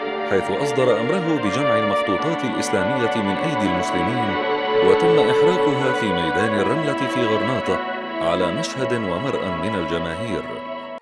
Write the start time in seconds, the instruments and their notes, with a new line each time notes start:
Already playing: double bass section D2, cello section D3, grand piano A#3, violin section D5 F5 A#5
0.06 grand piano D2, viola section G4
0.41 grand piano D3
0.62 viola section A4
0.76 grand piano D4, viola section A#4
1.12 grand piano A#3
1.32 viola section C5
1.48 grand piano D3, viola section D5
1.84 grand piano A#3
2.19 grand piano D2, double bass section D2, cello section D3, viola section D4, violin section C#5 F#5 B5
2.56 grand piano B3
2.92 grand piano C#4
3.28 grand piano B3
3.64 grand piano D3, viola section E4
4.01 grand piano B3
4.20 viola section F#4
4.37 grand piano D2, viola section A4
4.75 grand piano D3
5.11 grand piano C#4
5.48 grand piano B3
5.84 grand piano D3, viola section B4
6.22 grand piano B3
6.40 viola section C#5
6.56 double bass section A1, grand piano A1, cello section A2, viola section E4, violin section C#5 E5 B5
6.93 grand piano B3
7.30 grand piano C#4
7.66 grand piano B3, viola section F#4
8.03 grand piano E2, viola section E4, violin section C#5 E5 B5
8.40 grand piano B3
8.77 grand piano A1, viola section C#4, violin section C#5 E5 B5
9.16 grand piano E2
9.54 grand piano C#4
9.92 grand piano B3
10.29 grand piano E2
10.67 grand piano B3